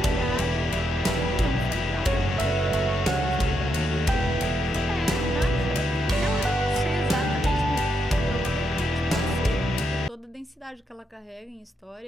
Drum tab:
CC |------|------|------|x-----|
RD |xxxxxx|xxxxxx|xxxxxx|-xxxxx|
SD |---o--|---o--|---o--|---o--|
BD |o---o-|o---o-|o---o-|o---o-|

CC |------|
RD |xxxxxx|
SD |---o--|
BD |o---o-|